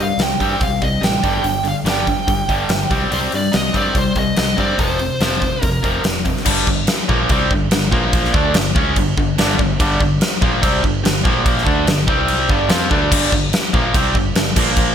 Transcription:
Already playing: G2
0.00 C3 G3 F5
0.18 C2 C3 G3, snare, open hi-hat
0.23 G5
0.40 G2 C3 G3 C4, kick, open hi-hat
0.60 C2 C3 G3 F5, kick, open hi-hat
0.81 C2 C3 G3 D#5, kick, open hi-hat
1.01 A1 C3 G3 G5, snare, open hi-hat
1.23 G1 G2 D3 G3, kick, open hi-hat
1.43 G1 G2 D3, open hi-hat
1.50 G5
1.63 G2 D3, open hi-hat
1.69 F5
1.84 G1 G2 D3 G3, snare, open hi-hat
1.90 G5
2.06 G2 D3, kick, open hi-hat
2.27 G2 D3, kick, open hi-hat
2.48 G1 G2 D3 G3, kick, open hi-hat
2.69 G1 G2 D3, snare, open hi-hat
2.90 C2 C3 G3 C4, kick, open hi-hat
3.11 C2 C3 G3 C4 C5, open hi-hat
3.32 G2 C3 G3 D5, open hi-hat
3.52 C2 C3 G3, snare, open hi-hat
3.56 D#5
3.74 G2 C3 G3 C4 D5, kick, open hi-hat
3.95 C2 C3 G3 C5, kick, open hi-hat
4.15 C2 C3 G3 D#5, kick, open hi-hat
4.36 C2 C3 G3, snare, open hi-hat
4.57 G2 C3 G3 C4 D5, kick, open hi-hat
4.77 F1 F2 C3 F3 C5, kick, open hi-hat
4.99 F2 C3, open hi-hat
5.20 F1 F2 C3 F3, snare, open hi-hat
5.41 F2 C3, kick, open hi-hat
5.62 F2 C3 A#4, kick, open hi-hat
5.83 F1 F2 C3 F3, kick, open hi-hat
6.03 F1 F2 C3, snare, open hi-hat
6.24 F2 C3, kick, open hi-hat
6.37 snare
6.45 G1 G2 D3 G3, kick, crash
6.67 G1 G2 D3, kick
6.87 snare, crash
7.08 A#1 A#2 F3 A#3, kick
7.29 C2 C3 G3 C4, kick, crash
7.51 G1 G2 D3, kick
7.71 G1 G2 D3, snare, crash
7.91 A#1 A#2 F3 A#3, kick
8.13 kick, crash
8.24 snare
8.33 D2 D3 A3 D4, kick
8.54 G1 G2 D3, snare, crash
8.75 C#2 C#3 G#3 C#4, kick
8.96 G1 G2 D3, kick, crash
9.17 G1 G2 D3, kick
9.38 G1 G2 D3 G3, snare, crash
9.59 G1 G2 D3, kick
9.79 G1 G2 D3 G3, kick, crash
10.00 G1 G2 D3, kick
10.21 snare, crash
10.41 A#1 A#2 F3 A#3, kick
10.61 C2 C3 G3 C4, kick, crash
10.83 G1 G2 D3, kick
11.04 G1 G2 D3, snare, crash
11.24 A#1 A#2 F3 A#3, kick
11.46 kick, crash
11.58 snare
11.64 D2 D3 A3 D4, kick
11.86 G1 G2 D3, snare, crash
12.07 C2 C3 G3 C4, kick
12.28 crash
12.49 G1 G2 D3 G3, kick
12.69 F2 F3 C4 F4, snare, crash
12.90 D2 D3 A3 D4, kick
13.11 G1 G2 D3 G3, kick, crash
13.23 snare
13.32 G1 G2 D3, kick
13.53 snare, crash
13.73 A#1 A#2 F3 A#3, kick
13.94 C2 C3 G3 C4, kick, crash
14.15 G1 G2 D3, kick
14.34 G1 G2 D3, snare, crash
14.56 A#1 A#2 F3 A#3, kick, crash
14.76 kick, crash

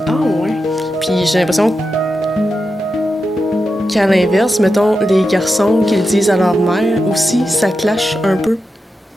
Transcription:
Already playing: D#5
0.07 D#3 D#4
0.22 G5
0.50 G5
0.64 A#4
0.94 D#5
1.08 A#4 F5
1.21 D#3
1.37 G5
1.50 D#4
1.79 D#3 F#5
1.93 D#5 F5
2.22 D#5
2.36 G#3
2.51 F5
2.80 D#5
2.94 D#4
3.23 G#4
3.37 D#4 A#4
3.52 G#3
3.66 C#5
3.80 G#3
4.09 G#3 C5
4.23 G#4 A#4
4.52 G#4
4.66 G#3
4.81 F5
4.96 D#5
5.09 C#5
5.24 D#4 C5
5.39 A#4
5.52 C5
5.67 D#4 A#4
5.82 G#3 G#4
5.96 F#4
6.10 G#3 F4
6.25 G#4
6.39 G#3 F#4
6.53 F4 G#4
6.68 D#4
6.83 F4
6.96 D#3 D#4
7.11 G5
7.40 G5
7.54 A#4
7.83 D#5
7.97 A#4 F5
8.12 D#3
8.25 G5
8.39 D#4

